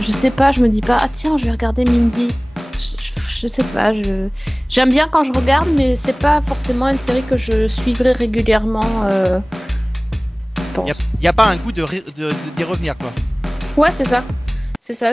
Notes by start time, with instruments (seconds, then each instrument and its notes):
Already playing: 808-style bass F1
0.13 snare, closed hi-hat
0.38 kick
0.56 808-style bass F1, closed hi-hat
0.83 snare
0.99 closed hi-hat
1.25 closed hi-hat
1.43 808-style bass C2, kick, closed hi-hat
1.86 808-style bass C2, snare, closed hi-hat
2.13 snare
2.29 kick, closed hi-hat
2.56 snare
2.73 808-style bass D1, closed hi-hat
2.98 closed hi-hat
3.17 kick, closed hi-hat
3.60 snare, closed hi-hat
4.04 808-style bass D1, closed hi-hat
4.47 kick, closed hi-hat
4.91 808-style bass A1, closed hi-hat
5.34 808-style bass D2, snare, closed hi-hat
5.61 snare
5.77 808-style bass A1, kick, closed hi-hat
6.05 snare
6.21 808-style bass A1, kick, closed hi-hat
6.47 snare
6.64 snare, closed hi-hat
6.91 snare
7.07 snare, closed hi-hat
7.33 kick
7.51 808-style bass A1, closed hi-hat
7.78 snare
7.95 closed hi-hat
8.20 closed hi-hat
8.38 808-style bass E1, kick, closed hi-hat
8.82 808-style bass E1, snare, closed hi-hat
9.09 snare
9.25 kick, closed hi-hat
9.52 snare
9.69 808-style bass A1, closed hi-hat
9.95 closed hi-hat
10.12 kick, closed hi-hat
10.56 snare, closed hi-hat
10.99 808-style bass A1, closed hi-hat
11.44 snare, closed hi-hat
11.87 closed hi-hat
12.30 snare, closed hi-hat
12.57 snare
12.73 kick, closed hi-hat
13.00 snare
13.17 808-style bass F1, kick, closed hi-hat
13.44 snare
13.61 snare, closed hi-hat
13.88 snare
14.05 snare, closed hi-hat
14.30 kick
14.47 808-style bass F1, closed hi-hat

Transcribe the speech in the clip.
je sais pas, je me dis pas, ah tiens, je vais regarder Mindy. Je, je, je sais pas, je j'aime bien quand je regarde, mais c'est pas forcément une série que je suivrai régulièrement. Il n'y a, pas un goût de d'y de, de, revenir, quoi. Ouais, c'est ça. C'est ça.